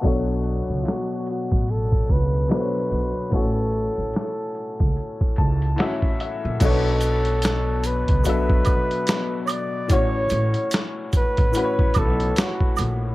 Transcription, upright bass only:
X:1
M:4/4
L:1/16
Q:"Swing 16ths" 1/4=73
K:Bm
V:1 name="Upright bass" clef=bass
B,,,3 C,, z3 A,,,3 C,,2 z2 B,,, z | A,,,3 A,,, z3 C,, z2 C,,2 z3 ^A,,, | B,,,6- B,,, C,, B,,,2 z6 | A,,,2 A,,, z4 A,,, z2 B,,,2 z2 ^A,,,2 |]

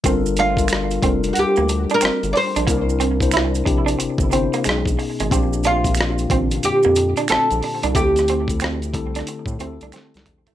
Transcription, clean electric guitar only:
X:1
M:4/4
L:1/16
Q:"Swing 16ths" 1/4=91
K:Gdor
V:1 name="Clean electric guitar"
C z D z3 C z2 B, z D C z2 D | B, z C z E z2 D z2 C B, ^G, z2 G, | C z D z3 C z2 B, z D C z2 D | A, z C z C z2 D z2 C D C z2 A, |]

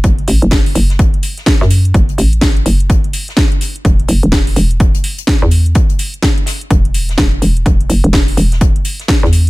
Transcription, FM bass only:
X:1
M:4/4
L:1/16
Q:"Swing 16ths" 1/4=126
K:F#m
V:1 name="FM bass" clef=bass
F,,,2 A,,, F,,,3 F,,,3 z4 F,,3 | F,,,2 A,,,4 F,,,4 z6 | E,,,2 F,,, E,,,3 E,,,3 z4 E,,3 | z8 E,,,4 E,,,2 E,,,2 |
E,,,2 F,,, E,,,3 E,,,3 z4 E,,3 |]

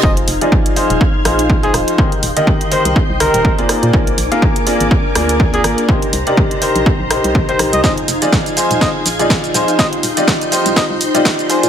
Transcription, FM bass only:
X:1
M:4/4
L:1/16
Q:"Swing 16ths" 1/4=123
K:Fdor
V:1 name="FM bass" clef=bass
F,,,2 F,,, z4 E,,, z2 B,,,4 E,,, z | z2 E,,, z4 C,, z C,,2 E,,,3 z B,, | B,,,2 B,,, z4 A,,, z2 D,,4 A,,, z | z2 C,, z4 B,,, z B,,,2 C,, B,,,2 B,,, C,, |
F,,,2 F,,, z4 E,,, z2 B,,,4 E,,, z | z2 E,,, z4 C,, z C,,2 E,,,3 z B,, |]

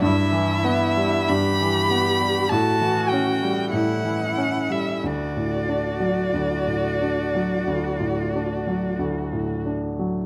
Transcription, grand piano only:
X:1
M:4/4
L:1/16
Q:1/4=46
K:D
V:1 name="Grand piano" clef=bass
G,, E, B, G, G,, E, B, G, A,, E, C G, A,, E, C G, | D,, A,, D F, D,, A,, D F, D,, A,, D F, D,, A,, D F, |]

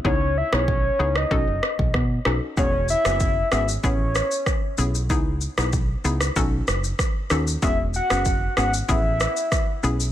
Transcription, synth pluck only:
X:1
M:4/4
L:1/16
Q:1/4=95
K:E
V:1 name="Synth pluck"
[B,DEG] z2 [B,DEG] z2 [B,DEG] z [CDFA]6 [CDFA] z | [B,CFG]3 [B,CFG] z2 [B,CFG] z [B,CEG]6 [B,CEG] z | [B,DEG] z2 [B,DEG] z2 [B,DEG] z [CDFA]6 [CDFA] z | [B,CFG]3 [B,CFG] z2 [B,CFG] z [B,CEG]6 [B,CEG] z |]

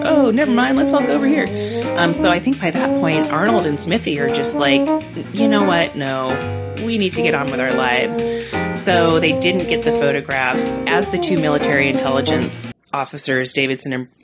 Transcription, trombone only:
X:1
M:4/4
L:1/8
Q:"Swing" 1/4=170
K:Eb
V:1 name="Trombone"
_D F, A, C D =B, =A, G, | A, B, C D E z2 _D- | _D E =D F z3 B,- | B, D _D E z2 D =D- |
D z6 z | [K:Cm] B, C C2 B, B,2 z | z2 B, C C2 B, B,- | B, z4 A (3G F D |
C B, D C =B, ^D, z2 |]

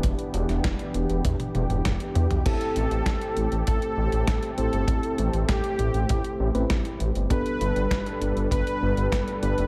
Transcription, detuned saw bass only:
X:1
M:4/4
L:1/16
Q:1/4=99
K:Am
V:1 name="Detuned saw bass" clef=bass
E,,, z E,,, E,,, E,,, z E,,, E,,, E,, z E,,, E,,, E,,, z E,, B,,, | A,,, z A,,, A,,, A,,, z A,,, A,,, A,,, z A,,, A,,, A,,, z A,,, G,,, | A,,, z A,,, A,,, A,,, z A,,, A,,, A,,, z A,,, A,,, A,,, z A,,, G,,, | G,,, z G,,, G,,, G,,, z G,,, G,,, G,,, z G,,, G,,, G,,, z G,,, F,,, |]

